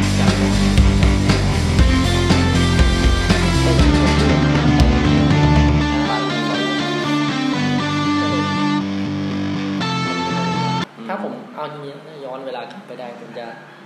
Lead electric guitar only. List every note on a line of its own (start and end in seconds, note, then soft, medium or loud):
1.80 2.03 C4 medium
1.80 2.05 C5 medium
2.05 2.28 F4 medium
2.05 2.30 F5 loud
2.31 2.53 A4 medium
2.31 2.55 A5 loud
2.55 2.78 G4 medium
2.55 2.78 G5 medium
2.80 3.26 G4 medium
2.80 3.31 G5 loud
3.30 3.42 F4 medium
3.30 3.41 F5 loud
3.42 3.77 E4 medium
3.42 3.77 E5 loud
3.78 4.14 D4 medium
3.78 4.18 D5 loud
4.16 4.52 C4 medium
4.16 4.54 C5 medium
4.55 5.02 B3 medium
4.55 5.05 B4 medium
5.05 5.29 C4 medium
5.05 5.31 C5 medium
5.32 5.66 D4 medium
5.32 5.66 D5 medium
5.81 6.04 D4 medium
5.81 6.06 D5 loud
6.05 6.29 G4 medium
6.05 6.28 G5 medium
6.30 6.54 F4 medium
6.30 6.56 F5 loud
6.54 6.78 G4 medium
6.54 6.81 G5 medium
6.79 7.03 F4 medium
6.79 7.05 F5 loud
7.05 7.28 D4 medium
7.05 7.31 D5 medium
7.28 7.53 C4 medium
7.28 7.53 C5 medium
7.53 7.78 B3 medium
7.53 7.80 B4 medium
7.79 8.76 D4 medium
7.79 8.76 D5 loud
9.82 10.78 A4 medium
9.82 10.84 A5 loud